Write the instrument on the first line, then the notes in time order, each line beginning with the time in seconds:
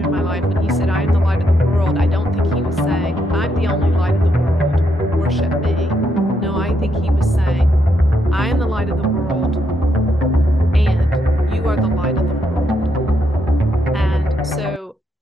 synth arpeggio sound
0.04 D3
0.17 E2
0.30 E2
0.43 G2
0.56 E2
0.69 B2
0.82 E2
0.95 D3
1.08 E2
1.21 E2
1.34 G2
1.47 E2
1.60 B2
1.73 E2
1.86 D3
1.99 E2
2.12 E2
2.25 G2
2.38 E2
2.51 B2
2.64 E2
2.78 D3
2.91 E2
3.04 E2
3.17 G2
3.30 E2
3.43 B2
3.56 E2
3.69 D3
3.82 E2
3.95 E2
4.08 G2
4.21 E2
4.34 B2
4.47 E2
4.60 D3
4.73 E2
4.86 E2
4.99 G2
5.12 E2
5.25 B2
5.38 E2
5.51 D3
5.64 E2
5.77 E2
5.90 A2
6.03 B2
6.16 G3
6.29 B2
6.42 E2
6.55 E2
6.68 D2
6.82 D2
6.95 F2
7.08 D2
7.21 A2
7.34 D2
7.47 C3
7.60 D2
7.73 D2
7.86 F2
7.99 D2
8.12 A2
8.25 D2
8.38 C3
8.51 D2
8.64 D2
8.77 F2
8.90 D2
9.03 A2
9.16 D2
9.30 C3
9.43 D2
9.56 D2
9.69 F2
9.82 D2
9.95 A2
10.08 D2
10.21 C3
10.34 D2
10.47 D2
10.60 F2
10.73 D2
10.86 A2
10.99 D2
11.12 C3
11.25 D2
11.38 D2
11.51 F2
11.64 D2
11.77 A2
11.91 D2
12.04 C3
12.17 D2
12.30 D2
12.43 F2
12.56 D2
12.69 A2
12.82 D2
12.95 C3
13.08 D2
13.21 D2
13.34 F2
13.47 D2
13.60 A2
13.73 D2
13.86 C3
13.99 D2
14.12 D2
14.25 D2
14.38 D3
14.51 D3
14.65 D3